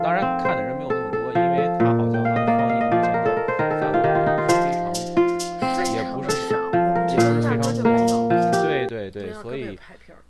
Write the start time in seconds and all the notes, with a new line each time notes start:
Already playing: F3 D#4 F4 A4 A#4 C5
0.22 C4
0.45 C5
0.90 A4
1.13 A4
1.35 F3
1.58 A4
1.80 A#2
2.14 G5
2.25 F5
2.36 D#5
2.47 A#3 D5
2.59 D#5
2.69 F5
2.81 D#5
2.91 F3 D5
3.03 C5
3.14 A#4
3.25 A4
3.37 A#4
3.48 C5
3.59 D#3 A#4
3.70 A4
3.82 G4
3.94 F4
4.04 D#3 G4
4.15 F4
4.26 D#4
4.38 F4
4.49 F3 C5, shaker
4.61 shaker
4.72 shaker
4.95 shaker
5.06 shaker
5.17 F4
5.28 shaker
5.40 shaker
5.62 C4
5.74 shaker
5.85 shaker
6.29 A4, shaker
6.50 A4
6.73 F3
6.95 A#4
7.08 shaker
7.18 A#2 F5, shaker
7.42 shaker
7.63 shaker
7.75 shaker
7.85 A#3 A#4
7.98 shaker
8.08 shaker
8.30 F3
8.42 shaker
8.53 G4, shaker